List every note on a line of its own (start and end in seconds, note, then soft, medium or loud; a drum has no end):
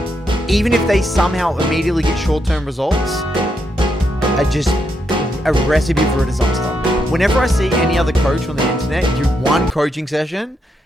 0.00 0.16 B3 medium
0.00 0.16 E4 medium
0.00 0.69 E4 medium
0.00 0.16 G#4 medium
0.00 0.69 G#4 medium
0.00 0.69 B4 medium
0.05 0.41 G#1 medium
0.05 closed hi-hat medium
0.27 0.60 B3 medium
0.27 0.60 E4 medium
0.27 0.60 G#4 medium
0.27 kick medium
0.27 snare medium
0.27 closed hi-hat medium
0.49 0.85 E1 medium
0.49 kick loud
0.49 closed hi-hat medium
0.70 0.83 B3 medium
0.70 0.93 B3 medium
0.70 0.83 E4 medium
0.70 0.92 E4 medium
0.70 0.93 G#4 medium
0.70 0.84 G#4 medium
0.70 0.84 B4 loud
0.70 snare loud
0.70 closed hi-hat medium
0.93 1.38 A1 medium
0.93 1.79 C4 medium
0.93 1.46 C4 medium
0.93 1.79 E4 medium
0.93 1.46 E4 medium
0.93 0.99 G#4 medium
0.93 1.79 A4 medium
0.93 kick medium
0.93 closed hi-hat medium
0.99 1.49 A4 medium
1.15 kick loud
1.15 snare loud
1.15 closed hi-hat medium
1.38 closed hi-hat medium
1.49 1.75 E1 medium
1.58 1.71 C4 medium
1.58 1.92 C4 medium
1.58 1.71 E4 medium
1.58 1.92 E4 medium
1.58 1.72 A4 medium
1.58 1.93 A4 medium
1.58 1.72 C5 medium
1.58 snare loud
1.58 closed hi-hat medium
1.82 1.99 C2 medium
1.82 closed hi-hat medium
2.03 2.12 G#1 medium
2.03 2.36 B3 medium
2.03 2.25 B3 medium
2.03 2.25 D#4 medium
2.03 2.36 D#4 medium
2.03 2.25 G#4 medium
2.03 2.37 G#4 medium
2.03 kick medium
2.03 snare medium
2.03 closed hi-hat medium
2.14 2.23 F#1 medium
2.25 2.34 B1 medium
2.25 kick medium
2.25 closed hi-hat medium
2.36 2.45 A1 medium
2.47 kick medium
2.47 crash medium
2.91 3.18 G#1 loud
2.91 3.24 C4 medium
2.91 3.53 C4 medium
2.91 3.53 D#4 loud
2.91 3.24 F#4 medium
2.91 3.53 F#4 loud
2.91 3.24 G#4 medium
2.91 kick loud
2.91 snare loud
2.91 closed hi-hat medium
3.01 high conga medium
3.12 closed hi-hat medium
3.12 high conga medium
3.24 3.42 F#1 medium
3.34 3.47 G#3 medium
3.34 3.68 C4 medium
3.34 3.47 D#4 medium
3.34 3.68 F#4 medium
3.34 3.47 F#4 medium
3.34 3.68 G#4 medium
3.34 3.47 C5 medium
3.34 finger snap medium
3.34 snare loud
3.34 closed hi-hat medium
3.45 high conga medium
3.57 3.66 G#1 medium
3.57 closed hi-hat medium
3.57 muted conga soft
3.57 high conga medium
3.57 low conga medium
3.68 3.77 A1 medium
3.78 3.96 G#1 medium
3.78 4.11 C4 medium
3.78 3.96 C4 medium
3.78 3.96 D#4 medium
3.78 4.12 F#4 medium
3.78 3.96 G#4 medium
3.78 4.12 G#4 medium
3.78 kick medium
3.78 snare loud
3.78 closed hi-hat medium
3.78 muted conga soft
4.00 4.18 C2 medium
4.00 4.18 C4 medium
4.00 4.18 D#4 medium
4.00 4.18 F#4 medium
4.00 kick loud
4.00 closed hi-hat medium
4.21 4.40 C2 loud
4.21 4.34 G#3 medium
4.21 4.53 C4 medium
4.21 4.55 C4 medium
4.21 4.53 D#4 medium
4.21 4.34 D#4 medium
4.21 4.55 F#4 medium
4.21 4.35 F#4 medium
4.21 4.53 G#4 medium
4.21 4.55 G#4 medium
4.21 4.35 C5 medium
4.21 finger snap loud
4.21 snare loud
4.21 closed hi-hat medium
4.21 muted conga soft
4.21 high conga medium
4.33 low conga medium
4.44 4.62 A1 medium
4.44 kick medium
4.44 closed hi-hat medium
4.44 high conga medium
4.44 low conga medium
4.66 4.93 G#1 medium
4.66 4.99 C4 medium
4.66 4.99 F#4 medium
4.66 4.99 G#4 medium
4.66 kick loud
4.66 snare loud
4.66 closed hi-hat medium
4.76 high conga medium
4.87 closed hi-hat medium
4.87 high conga medium
4.99 5.17 F#1 loud
5.09 5.21 G#3 medium
5.09 5.42 C4 medium
5.09 5.22 D#4 medium
5.09 5.42 F#4 medium
5.09 5.22 F#4 medium
5.09 5.43 G#4 medium
5.09 5.22 C5 medium
5.09 finger snap loud
5.09 snare loud
5.09 closed hi-hat medium
5.09 muted conga soft
5.21 high conga medium
5.32 5.41 G#1 medium
5.32 closed hi-hat medium
5.32 muted conga soft
5.32 high conga medium
5.32 low conga medium
5.43 5.51 A1 medium
5.53 5.71 G#1 medium
5.53 5.59 A3 medium
5.53 5.86 F#4 medium
5.53 5.87 G#4 medium
5.53 kick medium
5.53 snare loud
5.53 closed hi-hat medium
5.53 muted conga soft
5.59 5.89 C4 medium
5.75 5.93 C2 medium
5.75 kick loud
5.75 closed hi-hat medium
5.96 6.15 C2 medium
5.96 6.09 G#3 medium
5.96 6.30 C4 medium
5.96 6.09 D#4 medium
5.96 6.30 F#4 medium
5.96 6.09 F#4 medium
5.96 6.30 G#4 medium
5.96 6.10 C5 loud
5.96 6.38 C6 medium
5.96 finger snap loud
5.96 snare loud
5.96 closed hi-hat medium
5.96 muted conga soft
5.96 high conga medium
6.09 low conga medium
6.19 6.37 C2 medium
6.19 kick medium
6.19 closed hi-hat medium
6.19 muted conga soft
6.19 high conga medium
6.19 low conga medium
6.40 6.67 B1 loud
6.40 7.02 B3 medium
6.40 6.74 B3 medium
6.40 7.02 D#4 medium
6.40 6.74 D#4 medium
6.40 7.02 F#4 loud
6.40 6.74 A4 medium
6.40 kick loud
6.40 snare loud
6.40 closed hi-hat medium
6.51 high conga medium
6.62 closed hi-hat medium
6.62 muted conga soft
6.62 high conga medium
6.74 7.00 A1 medium
6.83 6.96 A3 medium
6.83 7.17 B3 medium
6.83 6.96 D#4 medium
6.83 7.17 D#4 medium
6.83 6.97 F#4 medium
6.83 7.18 F#4 loud
6.83 6.97 B4 medium
6.83 finger snap medium
6.83 snare loud
6.83 closed hi-hat medium
6.96 high conga medium
7.06 7.24 B1 medium
7.06 closed hi-hat medium
7.06 high conga medium
7.06 low conga medium
7.27 7.45 C#2 medium
7.27 7.61 B3 medium
7.27 7.46 D#4 medium
7.27 7.61 D#4 medium
7.27 7.46 F#4 medium
7.27 7.46 A4 medium
7.27 7.61 A4 medium
7.27 kick medium
7.27 snare loud
7.27 closed hi-hat medium
7.50 7.68 B1 medium
7.50 7.68 C#4 medium
7.50 7.68 E4 medium
7.50 7.68 G#4 medium
7.50 kick loud
7.50 closed hi-hat medium
7.71 7.89 D#2 medium
7.71 7.83 A3 medium
7.71 8.04 B3 medium
7.71 8.03 B3 medium
7.71 8.05 D#4 medium
7.71 7.84 D#4 medium
7.71 8.03 D#4 medium
7.71 8.05 F#4 loud
7.71 7.84 F#4 medium
7.71 8.03 F#4 loud
7.71 7.84 B4 medium
7.71 finger snap medium
7.71 snare loud
7.71 closed hi-hat medium
7.71 muted conga soft
7.71 high conga medium
7.82 low conga medium
7.93 8.11 C2 medium
7.93 kick medium
7.93 closed hi-hat medium
7.93 muted conga soft
7.93 high conga soft
7.93 low conga medium
8.15 8.42 B1 loud
8.15 8.48 B3 medium
8.15 8.48 D#4 medium
8.15 8.49 A4 medium
8.15 kick loud
8.15 snare loud
8.15 closed hi-hat loud
8.25 high conga medium
8.37 closed hi-hat medium
8.37 muted conga soft
8.37 high conga medium
8.48 8.66 A1 medium
8.58 8.70 A3 medium
8.58 8.92 B3 medium
8.58 8.71 D#4 medium
8.58 8.92 D#4 medium
8.58 8.71 F#4 loud
8.58 8.92 A4 medium
8.58 8.71 B4 medium
8.58 finger snap loud
8.58 snare loud
8.58 closed hi-hat medium
8.58 muted conga soft
8.69 high conga medium
8.80 8.90 B1 medium
8.80 closed hi-hat medium
8.80 muted conga soft
8.80 high conga medium
8.80 low conga medium
8.91 9.01 C#2 medium
9.01 9.20 B2 medium
9.01 9.35 B3 medium
9.01 9.36 D#4 medium
9.01 9.36 A4 medium
9.01 kick medium
9.01 snare loud
9.01 closed hi-hat medium
9.23 9.42 B1 medium
9.23 9.45 F#5 medium
9.23 kick loud
9.23 closed hi-hat medium
9.45 9.58 A3 medium
9.45 9.70 B3 medium
9.45 9.70 D#4 medium
9.45 9.58 D#4 medium
9.45 9.59 F#4 medium
9.45 9.70 A4 medium
9.45 9.59 B4 medium
9.45 9.67 G#5 medium
9.45 finger snap loud
9.45 muted fingered electric bass stroke soft
9.45 snare loud
9.45 closed hi-hat medium
9.45 muted conga soft
9.45 high conga medium
9.56 9.66 B1 medium
9.56 low conga medium
9.67 closed hi-hat medium